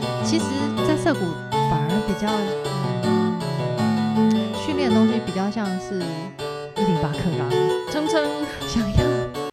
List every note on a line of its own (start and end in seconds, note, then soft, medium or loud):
0.02 0.21 B2 medium
0.02 0.75 B3 medium
0.02 0.25 G4 medium
0.20 0.39 A2 medium
0.39 0.58 G2 medium
0.39 0.63 B4 medium
0.58 0.77 A2 medium
0.77 1.50 B2 medium
0.77 1.50 G3 medium
0.77 1.00 C#5 medium
1.14 1.38 B4 medium
1.52 1.75 C#3 medium
1.52 2.25 A3 medium
1.52 1.75 A4 medium
1.90 2.13 D3 medium
1.90 2.08 B4 medium
2.08 2.27 C#5 medium
2.27 2.46 E3 medium
2.27 2.51 C#4 medium
2.27 2.51 A4 medium
2.47 2.65 D3 medium
2.65 2.83 C#3 medium
2.65 2.88 E4 medium
2.65 2.88 G4 medium
2.83 3.02 B2 medium
3.03 3.26 A2 medium
3.03 3.76 D4 medium
3.03 3.26 F#4 medium
3.41 3.59 C#3 medium
3.41 3.64 E4 medium
3.59 3.77 B2 medium
3.78 4.51 A2 medium
3.78 3.96 C#4 medium
3.78 4.51 F#4 medium
3.97 4.15 B3 medium
4.15 4.33 A3 medium
4.35 4.53 G3 medium
4.54 4.71 G2 medium
4.54 4.77 B4 medium
4.71 4.90 F#2 soft
4.90 5.08 A2 medium
4.90 5.13 A4 medium
5.09 5.99 B2 medium
5.27 5.50 G4 medium
5.65 5.88 F#4 medium
6.00 6.24 C#3 medium
6.00 6.24 E4 medium
6.39 6.62 D3 medium
6.39 6.62 G4 medium
6.76 6.95 E3 medium
6.76 7.00 A4 medium
6.96 7.14 D3 medium
7.14 7.32 C#3 medium
7.14 7.37 G4 medium
7.32 7.51 B2 medium
7.50 7.74 F#3 medium
7.50 7.69 A4 medium
7.69 7.88 B4 medium
7.87 8.11 E3 medium
7.87 8.06 C#5 medium
8.06 8.25 A4 medium
8.24 8.48 D3 medium
8.24 8.43 B4 medium
8.43 8.62 C#5 medium
8.61 8.84 C#3 medium
8.61 8.80 D5 medium
8.79 8.98 E5 medium
8.97 9.21 B2 medium
8.97 9.21 D5 medium
9.34 9.50 D3 medium
9.34 9.50 C#5 medium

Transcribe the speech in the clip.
其实，在涩谷反而比较嗯训练的东西比较像是一零八课纲。称称， 想要